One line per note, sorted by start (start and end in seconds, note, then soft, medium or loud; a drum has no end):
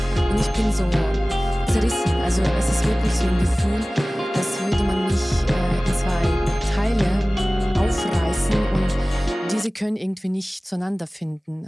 0.00 0.51 F1 loud
0.00 0.50 G#3 medium
0.00 0.50 C4 medium
0.00 0.51 F4 medium
0.00 0.51 G#4 loud
0.00 0.12 C5 medium
0.00 9.67 F5 medium
0.00 triangle medium
0.00 shaker medium
0.16 0.40 F4 medium
0.16 0.70 G#4 medium
0.16 kick loud
0.16 closed hi-hat medium
0.16 shaker soft
0.38 snare medium
0.38 triangle medium
0.53 1.27 G#1 loud
0.53 1.64 G#3 medium
0.53 1.64 C4 medium
0.53 1.65 F4 medium
0.53 open hi-hat medium
0.53 shaker medium
0.77 shaker soft
0.92 1.65 G4 medium
0.92 snare loud
0.92 closed hi-hat medium
0.92 shaker soft
1.14 closed hi-hat soft
1.30 1.65 F1 medium
1.30 1.84 G4 medium
1.30 closed hi-hat medium
1.30 shaker medium
1.52 shaker soft
1.66 1.87 A#1 loud
1.66 3.53 A#3 medium
1.66 3.53 C4 medium
1.66 3.54 C#4 medium
1.66 2.41 F4 medium
1.66 3.54 G#4 loud
1.66 kick loud
1.66 closed hi-hat medium
1.66 shaker soft
1.91 2.24 G#4 medium
2.06 kick medium
2.06 closed hi-hat medium
2.06 shaker medium
2.28 3.55 A#1 loud
2.28 shaker medium
2.45 3.17 C5 loud
2.45 snare loud
2.45 closed hi-hat medium
2.45 shaker soft
2.68 snare soft
2.82 snare loud
2.82 closed hi-hat medium
2.82 shaker medium
3.05 snare soft
3.05 triangle medium
3.05 shaker medium
3.21 3.44 F4 medium
3.21 closed hi-hat medium
3.21 shaker soft
3.42 kick medium
3.58 4.69 G#3 medium
3.58 4.68 A#3 medium
3.58 4.68 C4 medium
3.58 4.69 C#4 medium
3.58 kick loud
3.58 closed hi-hat medium
3.58 shaker medium
3.81 shaker medium
3.96 4.69 G4 medium
3.96 snare loud
3.96 closed hi-hat medium
3.96 shaker soft
4.19 4.68 F4 medium
4.34 snare medium
4.34 closed hi-hat medium
4.34 triangle medium
4.34 shaker medium
4.57 triangle medium
4.57 shaker medium
4.72 4.91 F1 loud
4.72 6.58 G#3 medium
4.72 6.58 C4 medium
4.72 5.45 F4 medium
4.72 6.58 F4 medium
4.72 5.07 G#4 medium
4.72 6.59 G#4 loud
4.72 kick loud
4.72 closed hi-hat medium
4.72 shaker soft
5.09 kick loud
5.09 closed hi-hat medium
5.09 shaker loud
5.31 6.59 F1 loud
5.31 kick medium
5.31 shaker soft
5.47 6.21 C5 loud
5.47 snare loud
5.47 closed hi-hat loud
5.47 shaker soft
5.71 snare soft
5.86 snare soft
5.86 closed hi-hat medium
5.86 shaker medium
6.09 triangle medium
6.09 shaker medium
6.24 6.48 F4 medium
6.24 6.77 G#4 loud
6.24 kick loud
6.24 closed hi-hat medium
6.24 shaker soft
6.46 snare medium
6.46 triangle medium
6.61 7.35 G#1 loud
6.61 7.71 G#3 medium
6.61 7.72 C4 medium
6.61 7.72 F5 medium
6.61 open hi-hat medium
6.61 shaker medium
6.85 shaker medium
6.99 7.72 G3 medium
6.99 snare loud
6.99 closed hi-hat medium
6.99 shaker soft
7.21 closed hi-hat soft
7.37 7.72 F1 medium
7.37 7.91 F#4 loud
7.37 closed hi-hat medium
7.37 shaker medium
7.60 shaker soft
7.75 7.95 F#1 medium
7.75 9.62 F#3 loud
7.75 9.61 A#3 loud
7.75 9.62 C#4 medium
7.75 9.62 D#4 medium
7.75 8.48 F4 medium
7.75 kick loud
7.75 closed hi-hat medium
7.75 shaker soft
7.98 8.31 G#4 medium
8.13 kick loud
8.13 closed hi-hat medium
8.13 shaker medium
8.36 9.28 F#1 loud
8.36 shaker soft
8.51 9.24 C5 loud
8.51 snare loud
8.51 closed hi-hat medium
8.51 shaker soft
8.75 snare soft
8.89 closed hi-hat medium
8.89 shaker medium
9.11 triangle medium
9.11 shaker soft
9.27 9.51 F4 medium
9.27 closed hi-hat medium
9.27 shaker soft